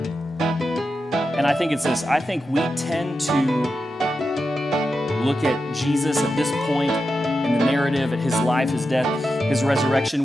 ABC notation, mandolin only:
X:1
M:4/4
L:1/16
Q:"Swing" 1/4=167
K:D
V:1 name="Mandolin"
z4 [B,EB^g] z6 z [B,EBg] z3 | z4 [B,EB^g] z6 z [B,EBg] z3 | z4 [A,Fdf] z6 z [A,Fdf] z3 | z4 [A,Fdf] z6 z [A,Fdf] z3 |
z4 [A,Eca] z6 z [A,Eca] z3 | z4 [A,Eca] z6 z [A,Eca] z3 | z4 [A,Fdf] z6 z [A,Fdf] z3 |]